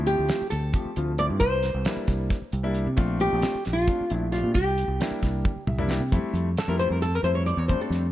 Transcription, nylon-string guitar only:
0.07 0.50 G4 medium
0.50 1.20 A4 medium
1.19 1.25 D5 medium
1.40 2.71 C5 loud
3.21 3.62 G4 loud
3.73 4.13 F4 medium
4.13 4.29 E4 medium
4.32 4.53 F4 medium
4.54 5.63 G4 medium
6.59 6.70 A4 medium
6.70 6.79 A#4 medium
6.79 6.90 C5 medium
6.92 7.02 A#4 medium
7.02 7.15 A4 medium
7.15 7.24 A#4 medium
7.24 7.35 C5 medium
7.35 7.46 C#5 medium
7.46 7.58 D5 medium
7.58 7.68 C#5 medium
7.68 7.79 C5 medium
7.81 8.12 A4 medium

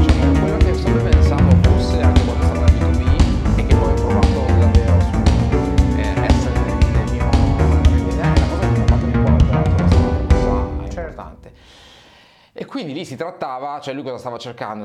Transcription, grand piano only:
0.00 1.34 F#3 medium
0.00 1.34 A#3 medium
0.00 1.35 C#4 medium
0.00 1.35 F5 medium
1.64 3.67 G3 medium
1.64 3.67 B3 medium
1.64 3.67 D4 medium
1.64 3.68 F#4 medium
3.70 5.48 A#3 medium
3.70 5.48 D4 medium
3.70 5.49 F4 medium
3.70 5.49 A4 medium
5.51 7.55 C#4 medium
5.51 7.55 D4 medium
5.51 7.55 F#4 medium
5.51 7.55 A4 medium
7.58 9.61 C#4 medium
7.58 9.62 F4 medium
7.58 9.62 F#4 medium
7.58 9.62 A#4 medium
9.92 10.06 D4 medium
9.92 10.06 F#4 medium
9.92 10.06 G4 medium
9.92 10.06 B4 medium
10.30 10.55 D4 medium
10.30 10.55 F#4 medium
10.30 10.54 G4 medium
10.30 10.54 B4 medium

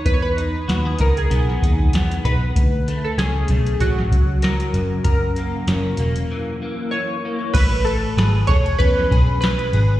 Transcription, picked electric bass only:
0.06 0.56 E2 loud
0.69 0.93 D#2 medium
1.00 1.25 C#2 medium
1.31 1.56 B1 medium
1.62 1.87 D#2 medium
1.93 2.18 E2 medium
2.25 2.50 B1 medium
2.56 3.06 D2 loud
3.18 3.43 C#2 medium
3.49 3.74 B1 medium
3.80 4.05 A1 medium
4.12 4.62 C#2 medium
4.74 4.99 F#1 medium
5.05 5.55 F#1 loud
5.67 5.92 F#1 medium
5.98 6.23 E1 medium
7.54 8.05 A1 loud
8.17 8.42 G#1 medium
8.49 8.74 E1 medium
8.80 9.05 E2 loud
9.11 9.61 B1 medium
9.73 9.98 G#1 medium

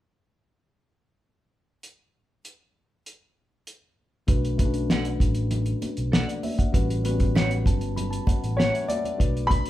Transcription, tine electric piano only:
4.27 4.49 A3 medium
4.27 4.49 D4 medium
4.27 4.49 F#4 medium
4.27 4.50 B4 medium
4.58 5.42 A3 medium
4.58 4.65 C#4 medium
4.58 5.43 F#4 medium
4.58 5.43 B4 medium
4.65 5.46 D4 medium
6.28 6.43 D5 medium
6.43 6.58 E5 medium
6.58 6.88 F#5 medium
6.72 6.94 G3 medium
6.72 6.94 C#4 medium
6.72 6.95 F#4 medium
6.72 6.95 B4 medium
7.03 7.88 G3 medium
7.03 7.11 B3 medium
7.03 7.88 F#4 medium
7.03 7.89 B4 medium
7.10 7.91 C#4 medium
7.66 7.95 A5 medium
7.96 8.11 B5 medium
8.11 8.26 A5 medium
8.27 8.56 F#5 medium
8.58 8.71 F#5 medium
8.72 8.87 E5 medium
8.72 8.88 F#5 medium
8.88 9.17 D5 medium
8.88 9.03 E5 medium
9.03 9.33 C#5 medium
9.17 9.70 A3 medium
9.17 9.70 D4 medium
9.17 9.70 F#4 medium
9.17 9.70 B4 medium

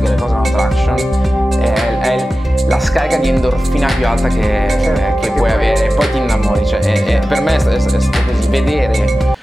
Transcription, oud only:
0.06 0.17 D#4 medium
0.18 0.44 G4 medium
0.45 0.70 C5 medium
0.71 0.97 G4 medium
0.98 1.11 G4 medium
1.25 1.50 G4 medium
1.51 1.76 C5 medium
1.78 2.03 G4 medium
2.04 2.18 G4 medium
2.19 2.44 D#4 medium
2.45 2.57 C5 medium
2.71 2.79 G3 medium
2.98 3.10 C4 loud
3.24 3.49 F4 loud
3.51 3.63 D4 medium
3.77 3.85 F4 medium
4.04 4.11 A3 medium
4.30 4.42 D#4 medium
4.43 4.68 G4 medium
4.70 4.95 C5 medium
4.96 5.21 G4 loud
5.23 5.36 G4 medium
5.49 5.75 G4 medium
5.76 6.01 C5 medium
6.02 6.15 G4 loud
6.29 6.42 D4 medium
6.43 6.55 C5 medium
6.56 6.69 D4 medium
6.69 6.81 F4 medium
6.96 7.07 A#3 medium
7.22 7.34 C4 medium
7.49 7.74 F4 medium
7.76 7.88 D4 medium
8.02 8.09 F4 medium
8.28 8.36 A#3 medium
8.55 8.67 D#4 medium
8.68 8.93 G4 medium
8.94 9.20 C5 medium
9.21 9.35 G4 loud

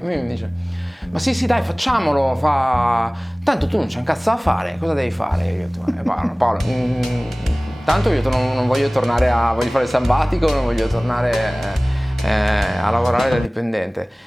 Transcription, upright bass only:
0.14 0.86 F2 medium
1.02 1.73 F2 medium
1.88 2.59 F2 medium
2.73 3.44 F2 medium
3.60 4.31 F2 medium
4.45 5.17 F2 medium
5.31 6.03 F2 medium
6.17 6.58 F2 medium
6.60 7.43 A#1 medium
7.46 7.87 D2 medium
7.90 8.30 G#1 medium
8.33 9.15 A1 medium
9.18 10.01 D2 medium
10.04 10.86 G1 medium
10.90 11.72 A#1 medium
11.76 12.58 C2 medium
12.61 13.15 F2 medium
13.19 13.32 D#2 medium
13.34 13.46 C2 medium

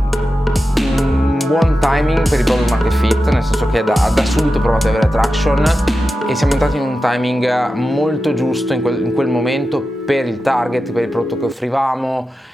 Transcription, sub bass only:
0.00 1.09 F#1 loud
1.11 1.30 C#2 loud
1.62 2.46 F#1 loud
2.47 2.88 A1 medium
2.89 3.31 C#2 medium
3.32 3.74 G#1 medium
3.96 4.40 B1 medium
4.39 4.80 F#1 medium
4.81 4.93 G#1 loud
5.02 5.65 G#1 loud
5.66 6.08 B1 loud
6.51 6.71 G#1 medium

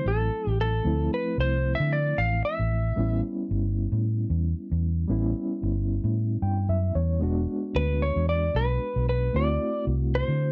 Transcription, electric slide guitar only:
0.08 0.60 A4 medium
0.61 1.14 A4 medium
1.14 1.40 B4 medium
1.40 1.72 C5 medium
1.75 1.93 E5 medium
1.93 2.19 D5 medium
2.18 2.45 F5 medium
2.45 3.20 E5 medium
7.76 8.03 B4 medium
8.02 8.27 C#5 medium
8.29 8.56 D5 medium
8.56 9.08 B4 medium
9.09 9.36 B4 medium
9.36 9.84 D5 medium
10.15 10.51 C5 loud

